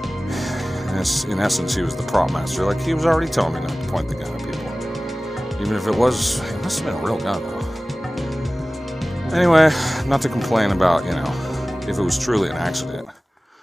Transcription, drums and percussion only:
0.04 snare medium
0.04 closed hi-hat medium
0.04 shaker soft
0.18 shaker soft
0.32 shaker medium
0.46 closed hi-hat soft
0.46 high conga medium
0.46 shaker soft
0.60 closed hi-hat medium
0.60 shaker soft
0.75 shaker soft
0.87 low conga medium
0.87 low woodblock medium
0.87 shaker medium
1.02 kick loud
1.02 closed hi-hat soft
1.02 shaker soft
1.16 closed hi-hat medium
1.16 high conga loud
1.16 shaker soft
1.31 shaker soft
1.45 snare medium
1.45 closed hi-hat soft
1.45 low woodblock medium
1.45 shaker medium
1.59 closed hi-hat soft
1.59 shaker soft
1.72 kick loud
1.72 closed hi-hat medium
1.72 shaker soft
1.85 high conga medium
1.85 low conga medium
1.85 shaker soft
1.99 low conga medium
1.99 shaker medium
2.14 closed hi-hat soft
2.14 shaker soft
2.28 snare medium
2.28 closed hi-hat medium
2.28 shaker soft
2.43 shaker soft
2.56 shaker medium
2.69 closed hi-hat soft
2.69 high conga medium
2.69 shaker soft
2.85 closed hi-hat medium
2.85 shaker soft
2.99 shaker soft
3.12 kick loud
3.12 closed hi-hat soft
3.12 shaker medium
3.27 closed hi-hat soft
3.27 shaker soft
3.40 closed hi-hat medium
3.40 high conga medium
3.40 shaker soft
3.54 low conga medium
3.54 low woodblock medium
3.54 shaker soft
3.69 snare medium
3.69 closed hi-hat soft
3.69 shaker medium
3.83 closed hi-hat soft
3.83 shaker soft
3.96 kick loud
3.96 closed hi-hat medium
3.96 shaker soft
4.11 high conga loud
4.11 shaker soft
4.25 shaker medium
4.39 closed hi-hat soft
4.39 shaker soft
4.53 snare medium
4.53 closed hi-hat medium
4.53 shaker soft
4.67 shaker soft
4.81 shaker medium
4.95 closed hi-hat soft
4.95 high conga medium
4.95 shaker soft
5.09 closed hi-hat medium
5.09 shaker soft
5.23 shaker soft
5.37 low conga medium
5.37 low woodblock medium
5.37 shaker medium
5.51 kick loud
5.51 closed hi-hat soft
5.51 shaker soft
5.65 closed hi-hat medium
5.65 high conga medium
5.65 shaker soft
5.80 shaker soft
5.93 snare medium
5.93 closed hi-hat soft
5.93 low woodblock medium
5.93 shaker medium
6.07 closed hi-hat soft
6.07 shaker soft
6.21 kick loud
6.21 closed hi-hat medium
6.21 shaker soft
6.35 high conga medium
6.35 low conga medium
6.35 shaker soft
6.49 low conga medium
6.49 shaker medium
6.64 closed hi-hat soft
6.64 shaker soft
6.77 snare medium
6.77 closed hi-hat medium
6.77 shaker soft
6.92 shaker soft
7.06 shaker medium
7.19 closed hi-hat soft
7.19 high conga medium
7.19 shaker soft
7.34 closed hi-hat medium
7.34 shaker soft
7.48 shaker soft
7.61 kick loud
7.61 shaker medium
7.76 closed hi-hat soft
7.76 shaker soft
7.89 closed hi-hat medium
7.89 high conga medium
7.89 shaker soft
8.04 low conga medium
8.04 low woodblock medium
8.04 shaker soft
8.18 snare medium
8.18 closed hi-hat soft
8.18 shaker medium
8.32 closed hi-hat soft
8.32 shaker soft
8.45 kick loud
8.45 closed hi-hat medium
8.45 shaker soft
8.59 high conga medium
8.59 shaker soft
8.74 shaker medium
8.88 closed hi-hat medium
8.88 shaker soft
9.02 snare medium
9.02 closed hi-hat medium
9.02 shaker soft
9.16 shaker soft
9.30 shaker medium
9.43 closed hi-hat soft
9.43 high conga medium
9.43 shaker soft
9.58 closed hi-hat medium
9.58 shaker soft
9.72 shaker soft
9.85 low conga medium
9.85 low woodblock medium
9.85 shaker medium
9.99 kick loud
9.99 closed hi-hat soft
9.99 shaker soft
10.12 closed hi-hat medium
10.12 high conga medium
10.12 shaker soft
10.28 shaker soft
10.41 snare medium
10.41 closed hi-hat soft
10.41 low woodblock medium
10.41 shaker medium
10.56 closed hi-hat medium
10.56 shaker soft
10.69 kick loud
10.69 closed hi-hat medium
10.69 shaker soft
10.83 high conga medium
10.83 low conga loud
10.83 shaker soft
10.97 low conga medium
10.97 shaker medium
11.12 closed hi-hat soft
11.12 shaker soft
11.26 snare medium
11.26 closed hi-hat medium
11.26 shaker soft
11.40 shaker soft
11.53 shaker medium
11.68 closed hi-hat soft
11.68 high conga medium
11.68 low woodblock medium
11.68 shaker soft
11.82 closed hi-hat medium
11.82 shaker soft
11.96 shaker soft
12.09 kick loud
12.09 low woodblock medium
12.09 shaker medium
12.23 closed hi-hat soft
12.23 shaker soft
12.36 closed hi-hat medium
12.36 high conga loud
12.36 shaker soft
12.51 low conga medium
12.51 low woodblock medium
12.51 shaker soft
12.65 snare medium
12.65 closed hi-hat soft
12.65 shaker medium
12.80 closed hi-hat medium
12.80 shaker soft

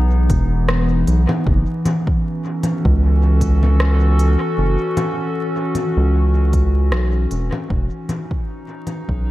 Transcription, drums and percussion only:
0.30 kick loud
0.30 closed hi-hat soft
0.68 cross-stick medium
1.07 closed hi-hat soft
1.29 low conga medium
1.47 kick loud
1.86 closed hi-hat medium
1.86 low conga medium
2.07 kick loud
2.63 closed hi-hat soft
2.63 low conga medium
2.85 kick loud
3.41 kick medium
3.41 closed hi-hat medium
3.63 low conga medium
3.80 cross-stick medium
4.19 closed hi-hat soft
4.97 closed hi-hat soft
4.97 low conga medium
5.75 closed hi-hat soft
5.75 low conga medium
6.53 kick loud
6.53 closed hi-hat medium
6.92 cross-stick medium
7.31 closed hi-hat soft
7.52 low conga medium
7.70 kick loud
8.09 closed hi-hat soft
8.09 low conga medium
8.31 kick loud
8.87 closed hi-hat soft
8.87 low conga medium
9.09 kick loud

